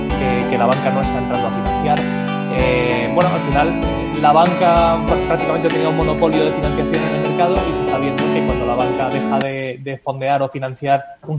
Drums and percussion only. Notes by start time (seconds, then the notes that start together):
0.10 kick, shaker
0.27 shaker
0.58 shaker
0.72 finger snap, shaker
0.89 shaker
1.03 kick
1.21 shaker
1.35 shaker
1.52 shaker
1.66 kick
1.84 shaker
1.97 finger snap, shaker
2.14 shaker
2.45 shaker
2.59 kick, shaker
2.76 shaker
3.07 shaker
3.21 finger snap, shaker
3.38 shaker
3.52 kick
3.70 shaker
3.83 kick, shaker
4.01 shaker
4.32 shaker
4.46 finger snap, shaker
4.63 shaker
4.76 kick
4.94 shaker
5.08 kick, shaker
5.25 shaker
5.39 shaker
5.56 shaker
5.70 finger snap, shaker
5.87 shaker
6.01 kick, shaker
6.19 finger snap, shaker
6.32 shaker
6.49 shaker
6.63 kick, shaker
6.81 shaker
6.94 finger snap, shaker
7.11 shaker
7.42 shaker
7.56 kick, shaker
7.74 shaker
8.04 shaker
8.18 finger snap, shaker
8.35 shaker
8.49 kick
8.67 shaker
8.80 shaker
8.97 shaker
9.11 shaker
9.28 shaker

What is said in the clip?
que, la banca no está entrando a financiar. Eh, bueno, al final la banca prácticamente tenía un monopolio de financiación en el mercado y se está viendo que cuando la banca deja de, de fondear o financiar un